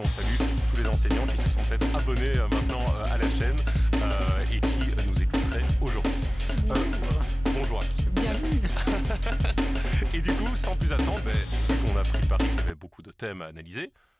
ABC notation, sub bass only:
X:1
M:4/4
L:1/8
Q:"Swing 16ths" 1/4=170
K:Am
V:1 name="Sub bass" clef=bass
A,,,6- A,,, A,,,- | A,,,6- A,,, A,,, | A,,,6- A,,, A,,,- | A,,,4- A,,, G,,,2 C,, |
F,,,6- F,,, F,,,- | F,,,6- F,,, F,,, | F,,,6- F,,, F,,,- | F,,,4- F,,, C,,2 A,,, |
A,,,6- A,,, A,,, |]